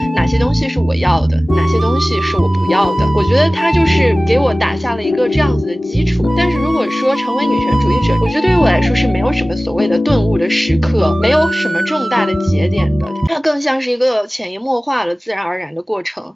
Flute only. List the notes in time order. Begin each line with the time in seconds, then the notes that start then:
Already playing: A5
1.50 C#6
1.80 D6
2.10 D6
2.39 B5
3.56 A5
4.16 G5
6.26 B5
6.56 C#6
6.86 C#6
7.15 B5
8.26 G#5
8.32 A5
8.86 F5
8.91 F#5
11.00 D6
11.22 F6
11.29 F#6
11.89 E6
12.78 C#6
13.01 C#6
13.07 B5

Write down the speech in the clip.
哪些东西是我要的，哪些东西是我不要的？我觉得他就是给我打下了一个这样子的基础。但是如果说成为女权主义者，我觉得对于我来说是没有什么所谓的顿悟的时刻，没有什么重大的节点的，它更像是一个潜移默化的自然而然的过程。